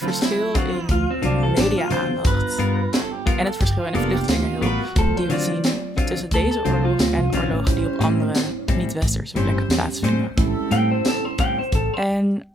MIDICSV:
0, 0, Header, 1, 8, 480
1, 0, Start_track
1, 0, Tempo, 676437
1, 1597, Time_signature, 4, 2, 24, 8
1, 8541, End_track
2, 0, Start_track
2, 0, Title_t, "Clean electric guitar"
2, 0, Program_c, 0, 27
2, 648, Note_on_c, 0, 65, 88
2, 768, Note_off_c, 0, 65, 0
2, 784, Note_on_c, 0, 60, 82
2, 882, Note_off_c, 0, 60, 0
2, 888, Note_on_c, 0, 62, 83
2, 1008, Note_off_c, 0, 62, 0
2, 1014, Note_on_c, 0, 69, 72
2, 1117, Note_off_c, 0, 69, 0
2, 1131, Note_on_c, 0, 62, 80
2, 1250, Note_off_c, 0, 62, 0
2, 1262, Note_on_c, 0, 65, 79
2, 1361, Note_off_c, 0, 65, 0
2, 1364, Note_on_c, 0, 72, 72
2, 1594, Note_off_c, 0, 72, 0
2, 1612, Note_on_c, 0, 71, 91
2, 2071, Note_off_c, 0, 71, 0
2, 3537, Note_on_c, 0, 69, 79
2, 3669, Note_off_c, 0, 69, 0
2, 3669, Note_on_c, 0, 72, 80
2, 3775, Note_off_c, 0, 72, 0
2, 3775, Note_on_c, 0, 74, 74
2, 4467, Note_off_c, 0, 74, 0
2, 4499, Note_on_c, 0, 69, 82
2, 4612, Note_off_c, 0, 69, 0
2, 4620, Note_on_c, 0, 69, 77
2, 4848, Note_off_c, 0, 69, 0
2, 4860, Note_on_c, 0, 65, 82
2, 5195, Note_off_c, 0, 65, 0
2, 5215, Note_on_c, 0, 61, 75
2, 6139, Note_off_c, 0, 61, 0
2, 7607, Note_on_c, 0, 79, 94
2, 7729, Note_off_c, 0, 79, 0
2, 7745, Note_on_c, 0, 72, 89
2, 7844, Note_off_c, 0, 72, 0
2, 7861, Note_on_c, 0, 69, 80
2, 7983, Note_off_c, 0, 69, 0
2, 7983, Note_on_c, 0, 72, 84
2, 8083, Note_off_c, 0, 72, 0
2, 8091, Note_on_c, 0, 79, 94
2, 8210, Note_off_c, 0, 79, 0
2, 8222, Note_on_c, 0, 72, 84
2, 8322, Note_off_c, 0, 72, 0
2, 8337, Note_on_c, 0, 69, 82
2, 8469, Note_off_c, 0, 69, 0
2, 8469, Note_on_c, 0, 72, 95
2, 8541, Note_off_c, 0, 72, 0
2, 8541, End_track
3, 0, Start_track
3, 0, Title_t, "Horn section"
3, 0, Program_c, 1, 61
3, 0, Note_on_c, 1, 65, 84
3, 0, Note_on_c, 1, 72, 87
3, 149, Note_off_c, 1, 65, 0
3, 150, Note_off_c, 1, 72, 0
3, 875, Note_on_c, 1, 66, 64
3, 876, Note_on_c, 1, 72, 80
3, 877, Note_on_c, 1, 77, 68
3, 1116, Note_off_c, 1, 66, 0
3, 1116, Note_off_c, 1, 72, 0
3, 1116, Note_off_c, 1, 77, 0
3, 1357, Note_on_c, 1, 65, 65
3, 1359, Note_on_c, 1, 66, 62
3, 1362, Note_on_c, 1, 72, 73
3, 1471, Note_off_c, 1, 65, 0
3, 1473, Note_off_c, 1, 66, 0
3, 1476, Note_off_c, 1, 72, 0
3, 1593, Note_on_c, 1, 65, 68
3, 1593, Note_on_c, 1, 71, 79
3, 1594, Note_on_c, 1, 82, 66
3, 2075, Note_off_c, 1, 65, 0
3, 2076, Note_off_c, 1, 71, 0
3, 2076, Note_off_c, 1, 82, 0
3, 2802, Note_on_c, 1, 65, 77
3, 2804, Note_on_c, 1, 70, 79
3, 2804, Note_on_c, 1, 74, 90
3, 3041, Note_off_c, 1, 65, 0
3, 3041, Note_off_c, 1, 74, 0
3, 3042, Note_off_c, 1, 70, 0
3, 3294, Note_on_c, 1, 65, 76
3, 3297, Note_on_c, 1, 71, 91
3, 3298, Note_on_c, 1, 70, 71
3, 3408, Note_off_c, 1, 65, 0
3, 3410, Note_off_c, 1, 71, 0
3, 3411, Note_off_c, 1, 70, 0
3, 3530, Note_on_c, 1, 65, 67
3, 3534, Note_on_c, 1, 72, 73
3, 4006, Note_off_c, 1, 65, 0
3, 4007, Note_off_c, 1, 72, 0
3, 4712, Note_on_c, 1, 72, 78
3, 4714, Note_on_c, 1, 54, 59
3, 4714, Note_on_c, 1, 65, 67
3, 4957, Note_off_c, 1, 65, 0
3, 4957, Note_off_c, 1, 72, 0
3, 4958, Note_off_c, 1, 54, 0
3, 5202, Note_on_c, 1, 65, 65
3, 5205, Note_on_c, 1, 72, 70
3, 5207, Note_on_c, 1, 66, 57
3, 5315, Note_off_c, 1, 65, 0
3, 5319, Note_off_c, 1, 72, 0
3, 5321, Note_off_c, 1, 66, 0
3, 5444, Note_on_c, 1, 72, 78
3, 5445, Note_on_c, 1, 67, 63
3, 5923, Note_off_c, 1, 67, 0
3, 5923, Note_off_c, 1, 72, 0
3, 6635, Note_on_c, 1, 64, 82
3, 6638, Note_on_c, 1, 67, 79
3, 6640, Note_on_c, 1, 72, 92
3, 6878, Note_off_c, 1, 64, 0
3, 6879, Note_off_c, 1, 67, 0
3, 6880, Note_off_c, 1, 72, 0
3, 7109, Note_on_c, 1, 67, 67
3, 7114, Note_on_c, 1, 61, 72
3, 7115, Note_on_c, 1, 72, 89
3, 7222, Note_off_c, 1, 67, 0
3, 7227, Note_off_c, 1, 61, 0
3, 7228, Note_off_c, 1, 72, 0
3, 7355, Note_on_c, 1, 67, 79
3, 7358, Note_on_c, 1, 69, 87
3, 7837, Note_off_c, 1, 67, 0
3, 7838, Note_off_c, 1, 69, 0
3, 8541, End_track
4, 0, Start_track
4, 0, Title_t, "Harmonica"
4, 0, Program_c, 2, 22
4, 55, Note_on_c, 2, 69, 87
4, 153, Note_off_c, 2, 69, 0
4, 166, Note_on_c, 2, 64, 77
4, 393, Note_off_c, 2, 64, 0
4, 406, Note_on_c, 2, 66, 83
4, 634, Note_off_c, 2, 66, 0
4, 2084, Note_on_c, 2, 64, 70
4, 2084, Note_on_c, 2, 66, 70
4, 2084, Note_on_c, 2, 69, 100
4, 2136, Note_off_c, 2, 66, 0
4, 2147, Note_off_c, 2, 64, 0
4, 2220, Note_on_c, 2, 67, 80
4, 2230, Note_off_c, 2, 69, 0
4, 2317, Note_off_c, 2, 67, 0
4, 2327, Note_on_c, 2, 65, 78
4, 2444, Note_off_c, 2, 65, 0
4, 2450, Note_on_c, 2, 69, 83
4, 2561, Note_on_c, 2, 67, 75
4, 2572, Note_off_c, 2, 69, 0
4, 2681, Note_off_c, 2, 67, 0
4, 2691, Note_on_c, 2, 65, 75
4, 2792, Note_off_c, 2, 65, 0
4, 2799, Note_on_c, 2, 69, 81
4, 2920, Note_off_c, 2, 69, 0
4, 2930, Note_on_c, 2, 67, 82
4, 3032, Note_off_c, 2, 67, 0
4, 3038, Note_on_c, 2, 65, 82
4, 3282, Note_on_c, 2, 66, 91
4, 3292, Note_off_c, 2, 65, 0
4, 3514, Note_off_c, 2, 66, 0
4, 8541, End_track
5, 0, Start_track
5, 0, Title_t, "Tine electric piano"
5, 0, Program_c, 3, 4
5, 0, Note_on_c, 3, 54, 75
5, 0, Note_on_c, 3, 57, 70
5, 0, Note_on_c, 3, 60, 78
5, 0, Note_on_c, 3, 65, 91
5, 364, Note_off_c, 3, 54, 0
5, 367, Note_off_c, 3, 57, 0
5, 368, Note_off_c, 3, 60, 0
5, 370, Note_off_c, 3, 65, 0
5, 873, Note_on_c, 3, 54, 62
5, 877, Note_on_c, 3, 57, 59
5, 877, Note_on_c, 3, 60, 61
5, 879, Note_on_c, 3, 66, 76
5, 1396, Note_off_c, 3, 54, 0
5, 1398, Note_off_c, 3, 57, 0
5, 1398, Note_off_c, 3, 60, 0
5, 1399, Note_off_c, 3, 66, 0
5, 1593, Note_on_c, 3, 55, 69
5, 1594, Note_on_c, 3, 59, 60
5, 1596, Note_on_c, 3, 62, 65
5, 1598, Note_on_c, 3, 65, 77
5, 2289, Note_off_c, 3, 55, 0
5, 2289, Note_off_c, 3, 59, 0
5, 2290, Note_off_c, 3, 62, 0
5, 2291, Note_off_c, 3, 65, 0
5, 2796, Note_on_c, 3, 59, 71
5, 2797, Note_on_c, 3, 58, 75
5, 2800, Note_on_c, 3, 62, 76
5, 2802, Note_on_c, 3, 67, 88
5, 3319, Note_off_c, 3, 58, 0
5, 3319, Note_off_c, 3, 59, 0
5, 3321, Note_off_c, 3, 62, 0
5, 3322, Note_off_c, 3, 67, 0
5, 3514, Note_on_c, 3, 54, 72
5, 3517, Note_on_c, 3, 57, 63
5, 3521, Note_on_c, 3, 60, 60
5, 3521, Note_on_c, 3, 65, 76
5, 4211, Note_off_c, 3, 54, 0
5, 4212, Note_off_c, 3, 57, 0
5, 4214, Note_off_c, 3, 60, 0
5, 4214, Note_off_c, 3, 65, 0
5, 4718, Note_on_c, 3, 54, 67
5, 4720, Note_on_c, 3, 57, 60
5, 4724, Note_on_c, 3, 60, 63
5, 4724, Note_on_c, 3, 65, 71
5, 5241, Note_off_c, 3, 54, 0
5, 5242, Note_off_c, 3, 57, 0
5, 5243, Note_off_c, 3, 65, 0
5, 5244, Note_off_c, 3, 60, 0
5, 5439, Note_on_c, 3, 55, 68
5, 5442, Note_on_c, 3, 72, 63
5, 5446, Note_on_c, 3, 61, 64
5, 5447, Note_on_c, 3, 64, 78
5, 6133, Note_off_c, 3, 55, 0
5, 6134, Note_off_c, 3, 72, 0
5, 6136, Note_off_c, 3, 61, 0
5, 6137, Note_off_c, 3, 64, 0
5, 6642, Note_on_c, 3, 55, 77
5, 6644, Note_on_c, 3, 60, 73
5, 6647, Note_on_c, 3, 61, 70
5, 6648, Note_on_c, 3, 67, 87
5, 7162, Note_off_c, 3, 55, 0
5, 7163, Note_off_c, 3, 60, 0
5, 7164, Note_off_c, 3, 61, 0
5, 7165, Note_off_c, 3, 67, 0
5, 7359, Note_on_c, 3, 55, 83
5, 7363, Note_on_c, 3, 60, 73
5, 7363, Note_on_c, 3, 61, 76
5, 7365, Note_on_c, 3, 64, 94
5, 8051, Note_off_c, 3, 55, 0
5, 8053, Note_off_c, 3, 60, 0
5, 8053, Note_off_c, 3, 61, 0
5, 8054, Note_off_c, 3, 64, 0
5, 8541, End_track
6, 0, Start_track
6, 0, Title_t, "Clean electric guitar"
6, 0, Program_c, 4, 27
6, 386, Note_on_c, 4, 50, 72
6, 389, Note_on_c, 4, 54, 89
6, 392, Note_on_c, 4, 60, 92
6, 394, Note_on_c, 4, 65, 82
6, 542, Note_off_c, 4, 50, 0
6, 544, Note_off_c, 4, 54, 0
6, 545, Note_off_c, 4, 60, 0
6, 546, Note_off_c, 4, 65, 0
6, 866, Note_on_c, 4, 50, 75
6, 869, Note_on_c, 4, 54, 65
6, 872, Note_on_c, 4, 60, 80
6, 876, Note_on_c, 4, 65, 81
6, 1023, Note_off_c, 4, 50, 0
6, 1024, Note_off_c, 4, 54, 0
6, 1026, Note_off_c, 4, 60, 0
6, 1028, Note_off_c, 4, 65, 0
6, 1350, Note_on_c, 4, 50, 70
6, 1352, Note_on_c, 4, 54, 78
6, 1356, Note_on_c, 4, 60, 84
6, 1359, Note_on_c, 4, 65, 84
6, 1505, Note_off_c, 4, 50, 0
6, 1506, Note_off_c, 4, 54, 0
6, 1508, Note_off_c, 4, 60, 0
6, 1510, Note_off_c, 4, 65, 0
6, 1835, Note_on_c, 4, 55, 78
6, 1837, Note_on_c, 4, 59, 74
6, 1841, Note_on_c, 4, 65, 81
6, 1843, Note_on_c, 4, 70, 78
6, 1988, Note_off_c, 4, 55, 0
6, 1989, Note_off_c, 4, 59, 0
6, 1991, Note_off_c, 4, 65, 0
6, 1992, Note_off_c, 4, 70, 0
6, 2313, Note_on_c, 4, 55, 77
6, 2317, Note_on_c, 4, 59, 84
6, 2318, Note_on_c, 4, 65, 90
6, 2323, Note_on_c, 4, 70, 89
6, 2467, Note_off_c, 4, 55, 0
6, 2469, Note_off_c, 4, 59, 0
6, 2470, Note_off_c, 4, 65, 0
6, 2473, Note_off_c, 4, 70, 0
6, 2793, Note_on_c, 4, 55, 81
6, 2797, Note_on_c, 4, 59, 80
6, 2802, Note_on_c, 4, 65, 84
6, 2806, Note_on_c, 4, 70, 86
6, 2948, Note_off_c, 4, 55, 0
6, 2950, Note_off_c, 4, 59, 0
6, 2952, Note_off_c, 4, 65, 0
6, 2954, Note_off_c, 4, 70, 0
6, 3273, Note_on_c, 4, 55, 78
6, 3277, Note_on_c, 4, 59, 81
6, 3282, Note_on_c, 4, 65, 87
6, 3285, Note_on_c, 4, 70, 98
6, 3428, Note_off_c, 4, 55, 0
6, 3430, Note_off_c, 4, 59, 0
6, 3433, Note_off_c, 4, 65, 0
6, 3434, Note_off_c, 4, 70, 0
6, 3756, Note_on_c, 4, 50, 73
6, 3760, Note_on_c, 4, 54, 68
6, 3765, Note_on_c, 4, 60, 80
6, 3767, Note_on_c, 4, 65, 77
6, 3910, Note_off_c, 4, 50, 0
6, 3912, Note_off_c, 4, 54, 0
6, 3914, Note_off_c, 4, 60, 0
6, 3915, Note_off_c, 4, 65, 0
6, 4234, Note_on_c, 4, 50, 61
6, 4239, Note_on_c, 4, 54, 72
6, 4242, Note_on_c, 4, 60, 81
6, 4245, Note_on_c, 4, 65, 81
6, 4389, Note_off_c, 4, 50, 0
6, 4392, Note_off_c, 4, 54, 0
6, 4393, Note_off_c, 4, 60, 0
6, 4395, Note_off_c, 4, 65, 0
6, 4718, Note_on_c, 4, 50, 71
6, 4720, Note_on_c, 4, 54, 74
6, 4724, Note_on_c, 4, 60, 81
6, 4726, Note_on_c, 4, 65, 73
6, 4871, Note_off_c, 4, 50, 0
6, 4872, Note_off_c, 4, 54, 0
6, 4874, Note_off_c, 4, 60, 0
6, 4875, Note_off_c, 4, 65, 0
6, 5198, Note_on_c, 4, 50, 71
6, 5202, Note_on_c, 4, 54, 72
6, 5205, Note_on_c, 4, 60, 75
6, 5208, Note_on_c, 4, 65, 81
6, 5351, Note_off_c, 4, 50, 0
6, 5353, Note_off_c, 4, 54, 0
6, 5355, Note_off_c, 4, 60, 0
6, 5356, Note_off_c, 4, 65, 0
6, 5678, Note_on_c, 4, 45, 75
6, 5680, Note_on_c, 4, 55, 68
6, 5685, Note_on_c, 4, 60, 74
6, 5686, Note_on_c, 4, 61, 81
6, 5831, Note_off_c, 4, 45, 0
6, 5832, Note_off_c, 4, 55, 0
6, 5835, Note_off_c, 4, 60, 0
6, 5835, Note_off_c, 4, 61, 0
6, 6161, Note_on_c, 4, 45, 83
6, 6162, Note_on_c, 4, 55, 86
6, 6168, Note_on_c, 4, 60, 83
6, 6169, Note_on_c, 4, 61, 82
6, 6312, Note_off_c, 4, 45, 0
6, 6313, Note_off_c, 4, 55, 0
6, 6316, Note_off_c, 4, 60, 0
6, 6317, Note_off_c, 4, 61, 0
6, 6638, Note_on_c, 4, 45, 73
6, 6644, Note_on_c, 4, 55, 89
6, 6646, Note_on_c, 4, 60, 85
6, 6648, Note_on_c, 4, 61, 92
6, 6791, Note_off_c, 4, 45, 0
6, 6794, Note_off_c, 4, 55, 0
6, 6795, Note_off_c, 4, 60, 0
6, 6796, Note_off_c, 4, 61, 0
6, 7118, Note_on_c, 4, 45, 81
6, 7122, Note_on_c, 4, 55, 91
6, 7126, Note_on_c, 4, 60, 88
6, 7127, Note_on_c, 4, 61, 92
6, 7270, Note_off_c, 4, 45, 0
6, 7272, Note_off_c, 4, 55, 0
6, 7275, Note_off_c, 4, 60, 0
6, 7275, Note_off_c, 4, 61, 0
6, 7598, Note_on_c, 4, 45, 68
6, 7604, Note_on_c, 4, 55, 77
6, 7607, Note_on_c, 4, 60, 79
6, 7609, Note_on_c, 4, 61, 78
6, 7750, Note_off_c, 4, 45, 0
6, 7753, Note_off_c, 4, 55, 0
6, 7755, Note_off_c, 4, 60, 0
6, 7756, Note_off_c, 4, 61, 0
6, 8079, Note_on_c, 4, 45, 62
6, 8083, Note_on_c, 4, 55, 76
6, 8086, Note_on_c, 4, 60, 79
6, 8092, Note_on_c, 4, 61, 79
6, 8230, Note_off_c, 4, 45, 0
6, 8232, Note_off_c, 4, 55, 0
6, 8234, Note_off_c, 4, 60, 0
6, 8237, Note_off_c, 4, 61, 0
6, 8541, End_track
7, 0, Start_track
7, 0, Title_t, "Fingered electric bass"
7, 0, Program_c, 5, 33
7, 0, Note_on_c, 5, 50, 77
7, 107, Note_off_c, 5, 50, 0
7, 631, Note_on_c, 5, 38, 95
7, 737, Note_off_c, 5, 38, 0
7, 876, Note_on_c, 5, 36, 80
7, 1069, Note_off_c, 5, 36, 0
7, 1116, Note_on_c, 5, 33, 84
7, 1220, Note_off_c, 5, 33, 0
7, 1355, Note_on_c, 5, 50, 94
7, 1460, Note_off_c, 5, 50, 0
7, 1596, Note_on_c, 5, 31, 103
7, 1701, Note_off_c, 5, 31, 0
7, 1835, Note_on_c, 5, 43, 82
7, 2029, Note_off_c, 5, 43, 0
7, 2559, Note_on_c, 5, 31, 90
7, 2663, Note_off_c, 5, 31, 0
7, 2800, Note_on_c, 5, 29, 79
7, 2993, Note_off_c, 5, 29, 0
7, 3038, Note_on_c, 5, 38, 89
7, 3143, Note_off_c, 5, 38, 0
7, 3278, Note_on_c, 5, 33, 95
7, 3383, Note_off_c, 5, 33, 0
7, 3520, Note_on_c, 5, 38, 98
7, 3625, Note_off_c, 5, 38, 0
7, 3758, Note_on_c, 5, 50, 82
7, 3952, Note_off_c, 5, 50, 0
7, 4478, Note_on_c, 5, 38, 94
7, 4584, Note_off_c, 5, 38, 0
7, 4724, Note_on_c, 5, 36, 79
7, 4916, Note_off_c, 5, 36, 0
7, 4963, Note_on_c, 5, 38, 79
7, 5079, Note_off_c, 5, 38, 0
7, 5090, Note_on_c, 5, 36, 81
7, 5189, Note_off_c, 5, 36, 0
7, 5199, Note_on_c, 5, 35, 78
7, 5317, Note_off_c, 5, 35, 0
7, 5331, Note_on_c, 5, 33, 78
7, 5430, Note_off_c, 5, 33, 0
7, 5439, Note_on_c, 5, 33, 99
7, 5544, Note_off_c, 5, 33, 0
7, 5676, Note_on_c, 5, 45, 82
7, 5871, Note_off_c, 5, 45, 0
7, 6404, Note_on_c, 5, 33, 88
7, 6507, Note_off_c, 5, 33, 0
7, 6637, Note_on_c, 5, 31, 75
7, 6831, Note_off_c, 5, 31, 0
7, 6876, Note_on_c, 5, 40, 87
7, 6982, Note_off_c, 5, 40, 0
7, 7113, Note_on_c, 5, 45, 93
7, 7220, Note_off_c, 5, 45, 0
7, 7362, Note_on_c, 5, 33, 100
7, 7465, Note_off_c, 5, 33, 0
7, 7600, Note_on_c, 5, 45, 82
7, 7792, Note_off_c, 5, 45, 0
7, 8320, Note_on_c, 5, 33, 98
7, 8423, Note_off_c, 5, 33, 0
7, 8541, End_track
8, 0, Start_track
8, 0, Title_t, "Drums"
8, 49, Note_on_c, 9, 38, 32
8, 120, Note_off_c, 9, 38, 0
8, 149, Note_on_c, 9, 42, 80
8, 149, Note_on_c, 9, 54, 96
8, 156, Note_on_c, 9, 38, 97
8, 220, Note_off_c, 9, 42, 0
8, 220, Note_off_c, 9, 54, 0
8, 227, Note_off_c, 9, 38, 0
8, 389, Note_on_c, 9, 42, 64
8, 391, Note_on_c, 9, 36, 83
8, 460, Note_off_c, 9, 42, 0
8, 462, Note_off_c, 9, 36, 0
8, 630, Note_on_c, 9, 42, 80
8, 632, Note_on_c, 9, 36, 81
8, 701, Note_off_c, 9, 42, 0
8, 703, Note_off_c, 9, 36, 0
8, 870, Note_on_c, 9, 42, 57
8, 941, Note_off_c, 9, 42, 0
8, 1110, Note_on_c, 9, 42, 87
8, 1110, Note_on_c, 9, 54, 110
8, 1118, Note_on_c, 9, 38, 109
8, 1181, Note_off_c, 9, 42, 0
8, 1181, Note_off_c, 9, 54, 0
8, 1189, Note_off_c, 9, 38, 0
8, 1352, Note_on_c, 9, 42, 62
8, 1423, Note_off_c, 9, 42, 0
8, 1593, Note_on_c, 9, 42, 88
8, 1596, Note_on_c, 9, 36, 108
8, 1664, Note_off_c, 9, 42, 0
8, 1666, Note_off_c, 9, 36, 0
8, 1839, Note_on_c, 9, 42, 64
8, 1910, Note_off_c, 9, 42, 0
8, 2079, Note_on_c, 9, 42, 75
8, 2079, Note_on_c, 9, 54, 95
8, 2086, Note_on_c, 9, 38, 100
8, 2150, Note_off_c, 9, 42, 0
8, 2150, Note_off_c, 9, 54, 0
8, 2157, Note_off_c, 9, 38, 0
8, 2319, Note_on_c, 9, 36, 92
8, 2320, Note_on_c, 9, 42, 60
8, 2390, Note_off_c, 9, 36, 0
8, 2391, Note_off_c, 9, 42, 0
8, 2558, Note_on_c, 9, 42, 73
8, 2559, Note_on_c, 9, 36, 80
8, 2629, Note_off_c, 9, 42, 0
8, 2630, Note_off_c, 9, 36, 0
8, 2801, Note_on_c, 9, 42, 53
8, 2871, Note_off_c, 9, 42, 0
8, 3037, Note_on_c, 9, 42, 82
8, 3037, Note_on_c, 9, 54, 101
8, 3044, Note_on_c, 9, 38, 112
8, 3108, Note_off_c, 9, 42, 0
8, 3108, Note_off_c, 9, 54, 0
8, 3115, Note_off_c, 9, 38, 0
8, 3281, Note_on_c, 9, 42, 57
8, 3352, Note_off_c, 9, 42, 0
8, 3518, Note_on_c, 9, 42, 75
8, 3521, Note_on_c, 9, 36, 105
8, 3589, Note_off_c, 9, 42, 0
8, 3592, Note_off_c, 9, 36, 0
8, 3760, Note_on_c, 9, 42, 57
8, 3831, Note_off_c, 9, 42, 0
8, 4000, Note_on_c, 9, 42, 73
8, 4000, Note_on_c, 9, 54, 101
8, 4007, Note_on_c, 9, 38, 104
8, 4071, Note_off_c, 9, 42, 0
8, 4071, Note_off_c, 9, 54, 0
8, 4078, Note_off_c, 9, 38, 0
8, 4241, Note_on_c, 9, 36, 81
8, 4243, Note_on_c, 9, 42, 63
8, 4312, Note_off_c, 9, 36, 0
8, 4314, Note_off_c, 9, 42, 0
8, 4480, Note_on_c, 9, 36, 75
8, 4480, Note_on_c, 9, 42, 77
8, 4551, Note_off_c, 9, 36, 0
8, 4551, Note_off_c, 9, 42, 0
8, 4722, Note_on_c, 9, 42, 57
8, 4793, Note_off_c, 9, 42, 0
8, 4961, Note_on_c, 9, 42, 82
8, 4961, Note_on_c, 9, 54, 106
8, 4968, Note_on_c, 9, 38, 111
8, 5032, Note_off_c, 9, 42, 0
8, 5032, Note_off_c, 9, 54, 0
8, 5039, Note_off_c, 9, 38, 0
8, 5199, Note_on_c, 9, 42, 64
8, 5270, Note_off_c, 9, 42, 0
8, 5441, Note_on_c, 9, 36, 104
8, 5441, Note_on_c, 9, 42, 83
8, 5512, Note_off_c, 9, 36, 0
8, 5512, Note_off_c, 9, 42, 0
8, 5683, Note_on_c, 9, 42, 59
8, 5754, Note_off_c, 9, 42, 0
8, 5923, Note_on_c, 9, 42, 80
8, 5923, Note_on_c, 9, 54, 104
8, 5930, Note_on_c, 9, 38, 96
8, 5994, Note_off_c, 9, 42, 0
8, 5994, Note_off_c, 9, 54, 0
8, 6001, Note_off_c, 9, 38, 0
8, 6162, Note_on_c, 9, 36, 81
8, 6162, Note_on_c, 9, 42, 68
8, 6233, Note_off_c, 9, 36, 0
8, 6233, Note_off_c, 9, 42, 0
8, 6401, Note_on_c, 9, 42, 73
8, 6402, Note_on_c, 9, 36, 74
8, 6472, Note_off_c, 9, 42, 0
8, 6473, Note_off_c, 9, 36, 0
8, 6642, Note_on_c, 9, 42, 54
8, 6713, Note_off_c, 9, 42, 0
8, 6884, Note_on_c, 9, 42, 82
8, 6884, Note_on_c, 9, 54, 112
8, 6891, Note_on_c, 9, 38, 105
8, 6955, Note_off_c, 9, 42, 0
8, 6955, Note_off_c, 9, 54, 0
8, 6962, Note_off_c, 9, 38, 0
8, 7124, Note_on_c, 9, 42, 59
8, 7195, Note_off_c, 9, 42, 0
8, 7362, Note_on_c, 9, 42, 77
8, 7363, Note_on_c, 9, 36, 107
8, 7433, Note_off_c, 9, 36, 0
8, 7433, Note_off_c, 9, 42, 0
8, 7602, Note_on_c, 9, 42, 60
8, 7673, Note_off_c, 9, 42, 0
8, 7839, Note_on_c, 9, 42, 73
8, 7839, Note_on_c, 9, 54, 96
8, 7846, Note_on_c, 9, 38, 102
8, 7910, Note_off_c, 9, 42, 0
8, 7910, Note_off_c, 9, 54, 0
8, 7917, Note_off_c, 9, 38, 0
8, 8077, Note_on_c, 9, 42, 57
8, 8080, Note_on_c, 9, 36, 87
8, 8148, Note_off_c, 9, 42, 0
8, 8151, Note_off_c, 9, 36, 0
8, 8318, Note_on_c, 9, 42, 71
8, 8320, Note_on_c, 9, 36, 80
8, 8389, Note_off_c, 9, 42, 0
8, 8391, Note_off_c, 9, 36, 0
8, 8541, End_track
0, 0, End_of_file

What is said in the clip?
verschil in media-aandacht en het verschil in de vluchtelingenhulp die we zien tussen deze oorlog en oorlogen die op andere niet-westerse plekken plaatsvinden. Mm. En